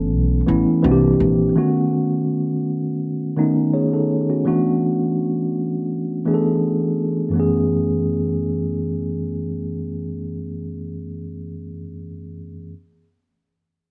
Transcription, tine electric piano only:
Already playing: E3 A3 B3 C#4 A4
0.46 E3 A3 B3 C#4 E4
0.83 E3 A#3 C4 D4 F#4
0.91 G4
1.56 D#3 A3 B3 C#4 F#4
3.37 D#3 A3 B3 C#4 D#4
3.74 G#4 C#5
3.94 D#4 A4
4.30 C#4 F#4
4.45 E3 A3 B3 D4 F#4
6.25 E3 A3 B3 D4 G#4
6.34 A4
7.29 F#2 E3
7.33 A3 B3 C#4
7.40 G#4

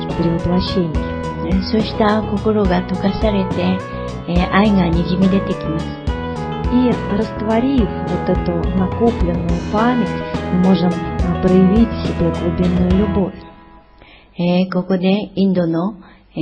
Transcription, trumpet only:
Already playing: G#4
0.11 A4
0.39 B4
0.67 C#5
0.96 B4
1.80 G#4
2.64 B4
2.95 G#4
3.23 A4
3.53 B4
3.81 C#5
4.39 C#5
4.67 A4
4.95 B4
5.24 C#5
5.53 D5
6.09 B4
6.36 G#4
6.65 A4
6.93 B4
7.22 E4
7.50 G#4
7.78 G#4
9.78 B4
10.36 G#4
11.22 F#4
11.80 E4
12.08 E4
12.91 E4

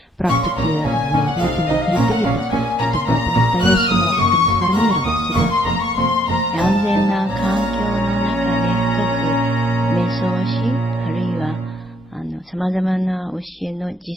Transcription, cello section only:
0.29 A#2
0.57 A#2
0.85 A#2
1.13 A#2
1.41 C3
1.68 C3
1.96 A#2
2.24 A#2
2.52 A#2
2.79 A#2
3.07 A#2
3.35 A#2
3.62 F#2
3.90 F#2
4.18 F#2
4.47 F#2
4.76 D#2
5.05 D#2
5.35 F2
5.65 F2
5.96 F2
6.28 F2
6.61 F2
6.94 F2
7.28 A#2

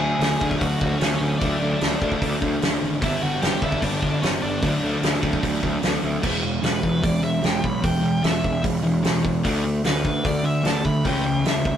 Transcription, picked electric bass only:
0.00 D2
0.19 D2
0.41 D2
0.61 D2
0.81 D2
1.01 D2
1.20 D2
1.42 D2
1.61 D2
1.82 D2
2.02 D2
2.22 D2
2.42 D2
2.62 D2
2.83 G#1
3.02 G1
3.23 G1
3.43 G1
3.62 G1
3.83 G1
4.02 G1
4.22 G1
4.43 G1
4.62 D2
4.83 D2
5.03 D2
5.23 D2
5.43 D2
5.63 D2
5.83 D2
6.03 D2
6.23 E1
6.62 E1
6.84 E1
7.04 E1
7.22 E1
7.42 E1
7.64 B1
7.84 E1
8.02 E1
8.23 E1
8.44 E1
8.64 E1
8.83 E1
9.04 E1
9.44 D2
9.84 D2
10.05 D2
10.25 D2
10.43 D2
10.63 D2
10.84 D2
11.06 C#2
11.26 C#2
11.47 C#2
11.65 C#2

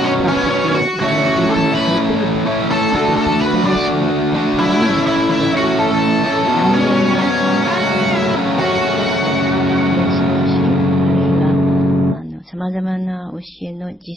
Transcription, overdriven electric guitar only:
Already playing: B2 F#3 B3 C#4
0.32 B2 F#3 B3 C#4
1.02 A2 E3 A3 C#4 E4
1.73 A2 E3 A3 C#4 E4
2.45 A2 E3 A3 C#4 E4
2.91 D3 A3 D4 F#4
3.64 D3 A3 D4 F#4
4.34 D3 A3 D4 F#4
4.82 A2 E3 A3 C#4 E4
5.53 A2 E3 A3 C#4 E4
6.23 A2 E3 A3 C#4 E4
6.46 B2 F#3 B3 C#4
7.17 B2 F#3 B3 C#4
7.64 F#2 C#3 F#3 A3 C#4
8.36 F#2 C#3 F#3 A3 C#4
8.59 F#2 C#3 F#3 A3 C#4 F#4

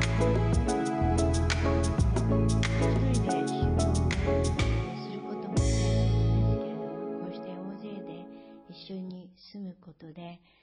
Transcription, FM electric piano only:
Already playing: A3 C#4 E4 G#4 C#5
0.19 A3 C#4 E4 G#4 B4
0.66 A3 C#4 E4 G#4 F#5
1.16 A3 C#4 E4 G#4 E5
1.63 A3 C#4 E4 G#4 C#5
2.29 A3 C#4 E4 G#4 C#5
2.79 A3 C#4 E4 G#4 B4
3.26 A3 C#4 E4 G#4 F#5
3.76 A3 C#4 E4 G#4 E5
4.24 A3 C#4 E4 G#4 C#5
4.55 A3 C#4 E4
4.60 G#4 C#5
5.52 A3 C#4 E4
5.58 G#4 C#5

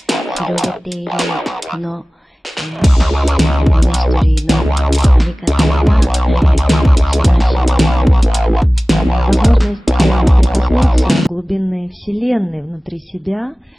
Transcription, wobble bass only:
0.09 A1
0.24 B1
1.07 B1
1.62 D#2
2.84 C#2
3.39 C#2
3.82 B1
4.49 B1
4.65 C#2
5.02 C2
5.47 C#2
6.02 B1
6.42 C#2
6.96 C#2
7.24 B1
7.79 B1
8.23 A1
8.89 A1
9.05 B1
9.87 B1
10.42 B1
10.70 B1

